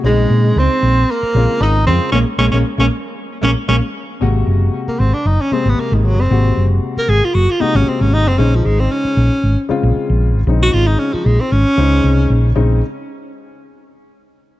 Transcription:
X:1
M:4/4
L:1/16
Q:"Swing 16ths" 1/4=115
K:Bbm
V:1 name="Tenor saxophone"
A,4 C4 B,4 E2 C2 | D z D D z D z4 D z D z3 | z4 z B, C =D E _D C _C B, E, G, =C- | C3 z2 B A F G F E D C D E C |
D F, A, C D6 z6 | z G F E D F, A, C D6- D z | z16 |]
V:2 name="Grand piano"
[D,A,CE]6 z4 [D,A,CF]4 [D,A,CF]2 | [A,B,D] z [A,B,D] [A,B,D] z [A,B,D] z4 [A,B,D] z [A,B,D] z3 | [C,A,B,G]6 z4 [C,A,B,A]6 | [C,A,B,G]6 z4 [C,A,B,G]6 |
[D,A,Ec]6 z4 [D,A,CF]6 | [D,A,CE]6 z4 [D,A,Ec]6 | [D,A,CE]2 z12 z2 |]
V:3 name="Hollow-body jazz guitar"
A,4 C4 B,4 E2 C2 | [A,B,D] z [A,B,D] [A,B,D] z [A,B,D] z4 [A,B,D] z [A,B,D] z3 | z16 | z16 |
z16 | z16 | z16 |]
V:4 name="Fingered electric bass" clef=bass
B,,,2 B,,2 D,, z B,,,2 z2 B,,, z A,,,2 F,, z | B,,, z B,,, B,,, z B,,, z4 B,,, z B,,, z3 | A,,,2 G,,,2 z2 A,,, z G,,, z2 A,,, z A,,,2 G,,, | A,,,2 G,,,2 z2 A,,, z G,,, z2 A,,, z A,,,2 G,,, |
B,,,2 A,,,2 z2 B,,, z A,,, z2 B,,, z B,,,2 A,,, | B,,,2 A,,,2 z2 B,,, z A,,, z D,,2 C,,2 B,,,2 | B,,,2 z12 z2 |]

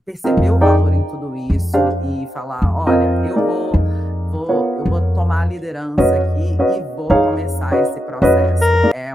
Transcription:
X:1
M:3/4
L:1/8
Q:"Swing" 1/4=161
K:Bbphr
V:1 name="Soprano saxophone"
z6 | z6 | z6 | z6 |
z6 | z6 | z6 | z4 B2 |]
V:2 name="Grand piano"
z [=CFBe]2 [EA=d=g] z2 | z3 [=D=G=cf] z2 | z3 [=CFBe]3 | [B,EA=d]4- [B,EAd] z |
[CFBd]4- [CFBd] z | z2 [DGce] z2 [DGce] | z2 [EAdf] z2 [DGce] | z2 [DGce] z2 [B,EA=d] |]
V:3 name="Upright bass" clef=bass
z2 F,,3 z | z2 F,,3 z | z2 F,,3 z | z2 F,,3 z |
z2 F,,3 z | z2 F,,3 z | z2 F,,3 z | z2 F,,3 z |]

